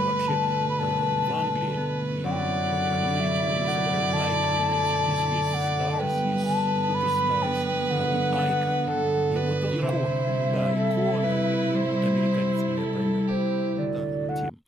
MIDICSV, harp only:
0, 0, Header, 1, 2, 480
1, 0, Start_track
1, 0, Tempo, 988468
1, 1088, Time_signature, 4, 2, 24, 8
1, 1088, Tempo, 940439
1, 3488, Tempo, 956938
1, 5408, Tempo, 1008403
1, 7181, End_track
2, 0, Start_track
2, 0, Title_t, "Harp"
2, 0, Program_c, 0, 46
2, 0, Note_on_c, 0, 43, 54
2, 0, Note_on_c, 0, 50, 48
2, 0, Note_on_c, 0, 55, 44
2, 0, Note_on_c, 0, 59, 44
2, 133, Note_off_c, 0, 50, 0
2, 139, Note_on_c, 0, 50, 50
2, 154, Note_off_c, 0, 55, 0
2, 384, Note_off_c, 0, 59, 0
2, 386, Note_on_c, 0, 59, 57
2, 617, Note_off_c, 0, 50, 0
2, 622, Note_on_c, 0, 50, 48
2, 856, Note_off_c, 0, 59, 0
2, 858, Note_on_c, 0, 59, 50
2, 1052, Note_off_c, 0, 43, 0
2, 1087, Note_on_c, 0, 42, 67
2, 1113, Note_off_c, 0, 50, 0
2, 1327, Note_on_c, 0, 50, 47
2, 1574, Note_on_c, 0, 54, 47
2, 1809, Note_on_c, 0, 57, 50
2, 2046, Note_off_c, 0, 50, 0
2, 2052, Note_on_c, 0, 50, 57
2, 2078, Note_off_c, 0, 54, 0
2, 2286, Note_off_c, 0, 57, 0
2, 2288, Note_on_c, 0, 57, 57
2, 2432, Note_off_c, 0, 59, 0
2, 2524, Note_off_c, 0, 50, 0
2, 2530, Note_on_c, 0, 50, 53
2, 2769, Note_off_c, 0, 57, 0
2, 2771, Note_on_c, 0, 57, 51
2, 3011, Note_on_c, 0, 43, 65
2, 3033, Note_off_c, 0, 42, 0
2, 3033, Note_off_c, 0, 50, 0
2, 3251, Note_on_c, 0, 50, 47
2, 3488, Note_on_c, 0, 59, 52
2, 3733, Note_on_c, 0, 62, 56
2, 3965, Note_off_c, 0, 50, 0
2, 3971, Note_on_c, 0, 50, 59
2, 4208, Note_off_c, 0, 62, 0
2, 4210, Note_on_c, 0, 62, 61
2, 4448, Note_off_c, 0, 50, 0
2, 4453, Note_off_c, 0, 57, 0
2, 4454, Note_on_c, 0, 50, 62
2, 4694, Note_off_c, 0, 62, 0
2, 4696, Note_on_c, 0, 62, 52
2, 4930, Note_on_c, 0, 48, 69
2, 4955, Note_off_c, 0, 43, 0
2, 4955, Note_off_c, 0, 50, 0
2, 4960, Note_off_c, 0, 59, 0
2, 5159, Note_on_c, 0, 55, 47
2, 5409, Note_on_c, 0, 60, 54
2, 5637, Note_on_c, 0, 64, 47
2, 5863, Note_off_c, 0, 55, 0
2, 5869, Note_on_c, 0, 55, 55
2, 6065, Note_off_c, 0, 62, 0
2, 6114, Note_off_c, 0, 64, 0
2, 6116, Note_on_c, 0, 64, 54
2, 6352, Note_off_c, 0, 55, 0
2, 6358, Note_on_c, 0, 55, 49
2, 6602, Note_off_c, 0, 64, 0
2, 6604, Note_on_c, 0, 64, 43
2, 6810, Note_off_c, 0, 48, 0
2, 6837, Note_off_c, 0, 60, 0
2, 6840, Note_on_c, 0, 50, 52
2, 6875, Note_off_c, 0, 55, 0
2, 7082, Note_on_c, 0, 57, 37
2, 7181, Note_off_c, 0, 50, 0
2, 7181, Note_off_c, 0, 57, 0
2, 7181, Note_off_c, 0, 64, 0
2, 7181, End_track
0, 0, End_of_file